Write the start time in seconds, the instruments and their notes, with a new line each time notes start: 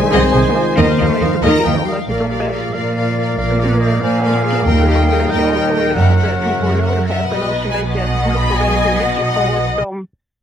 Already playing: trombone section D#3 G#3, french horn section D4, trumpet C5, violin section G#5
0.10 double bass section C2, cello section C3, french horn section C4, viola section G#4, clarinet C5, oboe D#5, violin section D#5, flute G#5
0.32 double bass section C2, cello section C3, viola section G#4, clarinet C5, oboe D#5, violin section D#5, flute G#5
0.44 french horn section A#3
0.54 french horn section F4, clarinet C5, oboe D#5, flute G#5
0.76 double bass section D#2, timpani D#3, cello section D#3, trombone section F3, french horn section D#4, clarinet A#4, viola section A#4, oboe D#5, violin section D#5 F5, flute F5
0.98 double bass section D#2, cello section D#3, clarinet A#4, viola section A#4, oboe D#5, violin section D#5, flute F5
1.20 double bass section D#2, cello section D#3, violin section A#4, clarinet A#4, viola section A#4, oboe D#5, flute F5
1.42 double bass section D#2, cello section D#3, clarinet A#4, trumpet A#4, viola section A#4, violin section D#5 A#5, oboe D#5, flute F5
1.64 double bass section D#2, cello section D#3, clarinet A#4, viola section A#4, oboe D#5, violin section D#5 G5, flute F5
1.87 clarinet A#4, oboe D#5, violin section F5, flute F5
2.08 double bass section A#1, cello section A#2, trombone section A#2 F3, french horn section A#3 F4, viola section A#4, clarinet A#4, violin section D5 F5, oboe D5, trumpet D5, flute F5
2.30 clarinet G4, viola section A#4, violin section D5 F5
2.51 clarinet G#4, viola section A#4, violin section D5 F5
2.73 cello section A#2, viola section A#4, clarinet A#4, violin section D5 F5, flute D5, oboe F5
2.96 viola section A#4, violin section D5 F5
3.18 viola section A#4, violin section D5 F5
3.37 double bass section A#1, cello section A#2, viola section A#4, violin section D5 F5, oboe F5, flute F5
3.59 viola section A#4, oboe D5, violin section D5 F5
3.80 viola section A#4, violin section D5 F5, oboe D#5
4.01 cello section A#2, viola section A#4, clarinet C5, violin section D5 F5, oboe F5, flute G#5
4.23 viola section A#4, clarinet A#4, violin section D5 F5
4.44 clarinet G#4, viola section A#4, violin section D5 F5
4.65 double bass section D#2, cello section D#2, trombone section A#2 G3, french horn section A#3 D#4, viola section A#4, clarinet A#4, trumpet D#5, violin section D#5 G5, flute G5
4.88 clarinet G4, viola section A#4, violin section D#5 G5
5.07 clarinet G#4, viola section A#4, violin section D#5 G5
5.29 cello section D#2, viola section A#4, clarinet A#4, violin section D#5 G5, flute D#5, oboe G5
5.52 viola section A#4, violin section D#5 G5
5.73 viola section A#4, violin section D#5 G5
5.94 double bass section F#1, cello section F#2, trombone section C#3 F#3, french horn section E4, clarinet A#4, viola section A#4, trumpet C#5, violin section E5 F#5, oboe F#5, flute F#5
6.18 viola section A#4, violin section E5 F#5
6.38 viola section A#4, violin section E5 F#5
6.61 cello section F#2, viola section A#4, violin section E5 F#5
6.83 viola section A#4, violin section E5 F#5
7.06 viola section A#4, violin section E5 F#5
7.26 double bass section B1, cello section B2, violin section F#4 B4 D#5, viola section B4
7.49 violin section D#4 D#5
7.70 violin section F#4 B4 G#5
7.91 violin section D#4 D#5 F#5, viola section D#5
8.15 violin section F#4 B4
8.35 violin section D#4 D#5 B5
8.56 violin section F#4 B4 G#5
8.80 violin section D#4 D#5
9.00 violin section F#4 B4 F#5
9.22 violin section D#4 D#5 F#5
9.43 violin section F#4 B4
9.65 violin section D#4 D#5